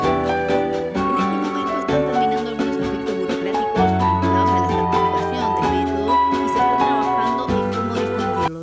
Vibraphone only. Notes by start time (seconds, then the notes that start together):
Already playing: C#6
0.97 C#6
1.14 E6
4.00 B5
4.16 D#6
4.46 F#5
6.08 B5
6.77 C#6
7.73 E6
8.20 G5
8.36 B5